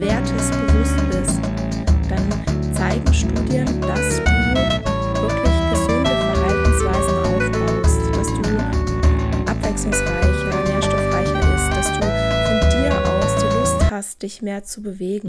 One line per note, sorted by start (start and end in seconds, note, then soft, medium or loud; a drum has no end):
0.00 0.10 D4 medium
0.08 0.59 B1 loud
0.08 0.65 B2 medium
0.08 0.47 G3 medium
0.08 0.47 B3 medium
0.08 1.88 C#4 medium
0.08 pandeiro medium
0.08 tamborim medium
0.08 maracas medium
0.08 surdo medium
0.24 pandeiro soft
0.24 maracas soft
0.39 pandeiro medium
0.39 tamborim medium
0.39 maracas medium
0.52 pandeiro medium
0.52 tamborim medium
0.52 maracas medium
0.68 1.06 D2 loud
0.68 1.25 B2 medium
0.68 0.86 G3 medium
0.68 0.86 B3 medium
0.68 0.86 D4 medium
0.68 pandeiro medium
0.68 tamborim medium
0.68 maracas medium
0.68 surdo loud
0.84 pandeiro soft
0.84 maracas soft
0.97 1.23 G3 medium
0.97 1.23 B3 medium
0.97 1.23 D4 medium
0.97 pandeiro medium
0.97 tamborim medium
0.97 maracas medium
1.12 1.25 G#1 medium
1.12 pandeiro medium
1.12 maracas medium
1.28 1.78 A1 medium
1.28 1.85 A2 medium
1.28 1.37 G3 medium
1.28 1.37 C#4 medium
1.28 1.37 E4 medium
1.28 pandeiro medium
1.28 tamborim medium
1.28 maracas medium
1.28 surdo medium
1.43 1.83 G3 medium
1.43 1.83 C#4 medium
1.43 1.84 E4 medium
1.43 pandeiro soft
1.43 tamborim medium
1.43 maracas soft
1.57 pandeiro medium
1.72 pandeiro medium
1.72 maracas medium
1.87 2.38 A1 medium
1.87 2.45 E3 medium
1.87 2.05 G3 medium
1.87 2.06 C#4 medium
1.87 2.06 E4 medium
1.87 pandeiro medium
1.87 tamborim medium
1.87 maracas medium
1.87 surdo loud
2.03 pandeiro soft
2.03 maracas soft
2.17 2.35 G3 medium
2.17 2.35 C#4 medium
2.17 2.35 E4 medium
2.17 pandeiro medium
2.17 tamborim medium
2.31 pandeiro medium
2.31 tamborim medium
2.31 maracas medium
2.47 2.98 D2 loud
2.47 3.04 D3 medium
2.47 2.72 F#3 medium
2.47 2.72 A3 medium
2.47 2.73 E4 medium
2.47 pandeiro medium
2.47 tamborim medium
2.47 maracas medium
2.47 surdo medium
2.62 pandeiro soft
2.62 maracas soft
2.76 3.17 F#3 medium
2.76 3.17 A3 medium
2.76 3.17 E4 medium
2.76 pandeiro medium
2.76 tamborim medium
2.90 pandeiro medium
2.90 tamborim medium
2.90 maracas medium
3.06 3.45 A1 medium
3.06 3.64 A2 medium
3.06 pandeiro medium
3.06 tamborim medium
3.06 maracas medium
3.06 surdo loud
3.22 3.62 F#3 medium
3.22 3.62 A3 medium
3.22 3.62 E4 medium
3.22 pandeiro soft
3.22 maracas soft
3.36 pandeiro medium
3.36 tamborim medium
3.36 maracas medium
3.50 3.63 D3 medium
3.50 pandeiro medium
3.50 maracas medium
3.66 4.17 D2 medium
3.66 4.23 D3 medium
3.66 3.95 F#3 medium
3.66 3.95 A3 medium
3.66 3.95 E4 medium
3.66 pandeiro medium
3.66 tamborim medium
3.66 maracas medium
3.66 surdo medium
3.82 3.97 C#5 medium
3.82 pandeiro soft
3.82 tamborim medium
3.82 maracas soft
3.95 4.12 B4 loud
3.95 pandeiro medium
3.95 maracas medium
4.10 4.51 F#3 medium
4.10 4.51 A3 medium
4.10 4.51 E4 medium
4.10 4.25 A#4 medium
4.10 pandeiro medium
4.10 maracas medium
4.25 4.77 B1 medium
4.25 4.83 A2 medium
4.25 4.54 F#5 loud
4.25 pandeiro medium
4.25 tamborim medium
4.25 maracas medium
4.25 surdo loud
4.42 pandeiro soft
4.42 maracas soft
4.55 4.73 F#3 medium
4.55 4.74 A3 medium
4.55 4.74 E4 medium
4.55 4.70 E5 loud
4.55 pandeiro medium
4.55 tamborim medium
4.70 4.77 E5 loud
4.70 pandeiro medium
4.70 tamborim medium
4.70 maracas medium
4.85 5.36 A1 loud
4.85 5.43 A2 medium
4.85 5.24 G3 medium
4.85 5.25 C#4 medium
4.85 6.07 E4 loud
4.85 5.25 E4 medium
4.85 5.13 C#5 medium
4.85 pandeiro medium
4.85 tamborim medium
4.85 low agogo medium
4.85 maracas medium
4.85 surdo medium
5.02 pandeiro soft
5.02 maracas soft
5.14 5.30 C#5 medium
5.14 pandeiro medium
5.14 tamborim medium
5.14 maracas medium
5.29 5.46 D5 medium
5.29 pandeiro medium
5.29 tamborim medium
5.29 maracas medium
5.45 5.83 E2 medium
5.45 6.02 E3 medium
5.45 5.63 G3 medium
5.45 5.63 C#4 medium
5.45 5.64 E4 medium
5.45 5.76 E5 loud
5.45 pandeiro medium
5.45 tamborim medium
5.45 maracas medium
5.45 surdo loud
5.61 pandeiro soft
5.61 maracas soft
5.74 6.03 G3 medium
5.74 6.03 C#4 medium
5.74 6.03 E4 medium
5.74 5.88 C#5 medium
5.74 pandeiro medium
5.74 tamborim medium
5.74 high agogo medium
5.88 6.02 E2 medium
5.88 6.03 D5 medium
5.88 pandeiro medium
5.88 high agogo medium
5.88 maracas medium
6.04 6.43 A1 medium
6.04 6.62 A2 medium
6.04 7.26 G4 loud
6.04 6.35 E5 loud
6.04 pandeiro medium
6.04 tamborim medium
6.04 low agogo medium
6.04 maracas medium
6.04 surdo medium
6.21 6.60 G3 medium
6.21 6.61 C#4 medium
6.21 6.61 E4 medium
6.21 pandeiro soft
6.21 tamborim medium
6.21 maracas soft
6.34 6.50 C#5 medium
6.34 pandeiro medium
6.34 maracas medium
6.34 surdo medium
6.48 6.62 E2 medium
6.48 6.79 B4 medium
6.48 pandeiro medium
6.48 maracas medium
6.64 7.03 A1 loud
6.64 7.21 E3 medium
6.64 7.20 G3 medium
6.64 7.20 C#4 medium
6.64 7.20 E4 medium
6.64 pandeiro medium
6.64 tamborim medium
6.64 high agogo medium
6.64 maracas medium
6.64 surdo loud
6.80 6.87 A4 medium
6.80 pandeiro soft
6.80 high agogo medium
6.80 maracas soft
6.94 7.36 C#5 medium
6.94 pandeiro medium
6.94 tamborim medium
6.94 high agogo medium
6.94 maracas medium
7.08 7.21 E2 medium
7.08 pandeiro medium
7.08 tamborim medium
7.08 maracas medium
7.24 7.75 A1 loud
7.24 7.81 A2 medium
7.24 7.79 F#3 medium
7.24 7.79 C#4 medium
7.24 7.80 D4 medium
7.24 7.85 F#4 loud
7.24 pandeiro medium
7.24 tamborim medium
7.24 low agogo medium
7.24 maracas medium
7.24 surdo medium
7.40 7.47 B4 medium
7.40 pandeiro soft
7.40 maracas soft
7.53 7.82 A4 medium
7.53 pandeiro medium
7.53 tamborim medium
7.53 maracas medium
7.68 pandeiro medium
7.68 tamborim medium
7.68 maracas medium
7.83 8.22 A1 medium
7.83 8.41 A2 medium
7.83 8.09 F#3 medium
7.83 8.09 C#4 medium
7.83 8.10 D4 medium
7.83 8.44 E4 medium
7.83 8.40 A4 medium
7.83 pandeiro medium
7.83 tamborim medium
7.83 maracas medium
7.83 surdo loud
8.00 pandeiro soft
8.00 maracas soft
8.13 8.42 F#3 medium
8.13 8.42 C#4 medium
8.13 8.42 D4 medium
8.13 pandeiro medium
8.13 tamborim medium
8.13 high agogo medium
8.13 maracas medium
8.27 8.41 A1 medium
8.27 pandeiro medium
8.27 high agogo medium
8.27 maracas medium
8.43 8.82 A1 medium
8.43 9.00 A2 medium
8.43 8.74 D4 medium
8.43 pandeiro medium
8.43 tamborim medium
8.43 low agogo medium
8.43 maracas medium
8.43 surdo medium
8.59 8.99 F#3 medium
8.59 8.99 C#4 medium
8.59 8.99 D4 medium
8.59 pandeiro soft
8.59 tamborim medium
8.59 maracas soft
8.72 9.35 F#4 medium
8.72 pandeiro medium
8.72 surdo medium
8.87 9.00 A1 medium
8.87 pandeiro medium
8.87 maracas medium
9.03 9.41 A1 loud
9.03 9.60 A2 medium
9.03 9.21 F#3 medium
9.03 9.21 C#4 medium
9.03 9.21 D4 medium
9.03 pandeiro medium
9.03 tamborim medium
9.03 high agogo medium
9.03 maracas medium
9.03 surdo loud
9.19 pandeiro soft
9.19 high agogo medium
9.19 maracas soft
9.33 9.50 F#3 medium
9.33 9.51 C#4 medium
9.33 9.51 D4 medium
9.33 pandeiro medium
9.33 tamborim medium
9.33 high agogo medium
9.47 9.60 A1 medium
9.47 pandeiro medium
9.47 tamborim medium
9.47 maracas medium
9.63 10.14 G1 medium
9.63 10.20 G2 medium
9.63 10.02 B3 medium
9.63 10.02 D4 medium
9.63 11.97 G4 loud
9.63 pandeiro medium
9.63 tamborim medium
9.63 low agogo medium
9.63 maracas medium
9.63 surdo medium
9.79 pandeiro soft
9.79 maracas soft
9.92 10.54 B4 medium
9.92 pandeiro medium
9.92 tamborim medium
10.06 pandeiro medium
10.06 tamborim medium
10.06 maracas medium
10.22 10.61 D2 loud
10.22 10.80 D3 medium
10.22 10.48 F#3 medium
10.22 10.48 B3 medium
10.22 10.48 D4 medium
10.22 pandeiro medium
10.22 tamborim medium
10.22 maracas medium
10.22 surdo loud
10.38 pandeiro soft
10.38 maracas soft
10.52 10.81 F#3 medium
10.52 10.81 B3 medium
10.52 10.81 D4 medium
10.52 10.82 D5 medium
10.52 pandeiro medium
10.52 tamborim medium
10.52 high agogo medium
10.52 maracas medium
10.66 10.79 D2 medium
10.66 pandeiro medium
10.66 high agogo medium
10.66 maracas medium
10.82 11.20 G1 medium
10.82 11.39 G2 medium
10.82 11.31 D5 medium
10.82 pandeiro medium
10.82 tamborim medium
10.82 low agogo medium
10.82 maracas medium
10.82 surdo medium
10.98 11.38 B3 medium
10.98 11.38 D4 medium
10.98 pandeiro soft
10.98 tamborim medium
10.98 maracas soft
11.11 pandeiro medium
11.11 maracas medium
11.26 11.39 D2 medium
11.26 pandeiro medium
11.26 maracas medium
11.35 11.43 G5 medium
11.41 11.80 G1 loud
11.41 11.99 D3 medium
11.41 11.97 B3 medium
11.41 11.98 D4 medium
11.41 11.72 F#5 medium
11.41 pandeiro medium
11.41 tamborim medium
11.41 high agogo medium
11.41 maracas medium
11.41 surdo loud
11.58 pandeiro soft
11.58 high agogo medium
11.58 maracas soft
11.71 12.01 G5 medium
11.71 pandeiro medium
11.71 tamborim medium
11.71 high agogo medium
11.85 11.98 D2 medium
11.85 pandeiro medium
11.85 tamborim medium
11.85 maracas medium
12.01 12.52 A1 medium
12.01 12.58 A2 medium
12.01 12.40 G3 medium
12.01 12.40 C#4 medium
12.01 12.41 E4 medium
12.01 13.89 B4 loud
12.01 12.87 E5 loud
12.01 pandeiro medium
12.01 tamborim medium
12.01 low agogo medium
12.01 maracas medium
12.01 surdo medium
12.17 pandeiro soft
12.17 maracas soft
12.31 pandeiro medium
12.31 tamborim medium
12.45 pandeiro medium
12.45 tamborim medium
12.45 maracas medium
12.61 12.99 E2 medium
12.61 13.18 E3 medium
12.61 12.86 G3 medium
12.61 12.87 C#4 medium
12.61 12.87 E4 medium
12.61 pandeiro medium
12.61 tamborim medium
12.61 maracas medium
12.61 surdo loud
12.77 pandeiro soft
12.77 maracas soft
12.90 13.31 G3 medium
12.90 13.31 C#4 medium
12.90 13.31 E4 medium
12.90 13.82 C#5 loud
12.90 pandeiro medium
12.90 tamborim medium
12.90 high agogo medium
13.04 13.18 E2 medium
13.04 pandeiro medium
13.04 high agogo medium
13.04 maracas medium
13.20 13.58 A1 medium
13.20 13.78 A2 medium
13.20 pandeiro medium
13.20 tamborim medium
13.20 low agogo medium
13.20 maracas medium
13.20 surdo medium
13.36 13.76 G3 medium
13.36 13.76 C#4 medium
13.36 13.76 E4 medium
13.36 pandeiro soft
13.36 tamborim medium
13.36 maracas soft
13.51 pandeiro medium
13.51 maracas medium
13.64 13.77 E2 medium
13.64 pandeiro medium
13.64 maracas medium
13.80 13.89 F#1 medium
13.80 13.89 E3 medium
13.80 13.89 G3 medium
13.80 13.89 C#4 medium
13.80 13.89 E4 medium
13.80 13.89 E5 loud
13.80 pandeiro medium
13.80 tamborim medium
13.80 high agogo medium
13.80 maracas medium
13.80 surdo loud